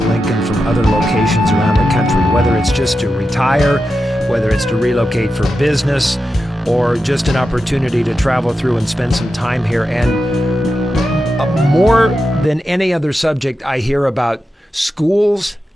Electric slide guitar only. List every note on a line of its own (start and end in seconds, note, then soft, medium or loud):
0.00 0.10 F#5 loud
0.87 1.01 A5 medium
1.00 1.15 F#5 medium
1.17 1.30 A5 loud
1.31 1.46 A5 loud
1.48 1.62 F#5 loud
1.62 1.77 A5 loud
1.78 1.92 A5 loud
1.94 2.08 F#5 loud
2.08 2.37 A5 medium
2.39 2.68 F#5 medium
2.69 3.63 B4 medium
3.59 3.90 D#5 loud
3.90 4.53 C#5 medium
4.52 6.01 B4 medium
10.06 10.99 B4 medium
10.96 11.44 D#5 medium
11.44 11.59 C#5 medium
11.56 12.18 F#5 medium
12.18 12.44 E5 medium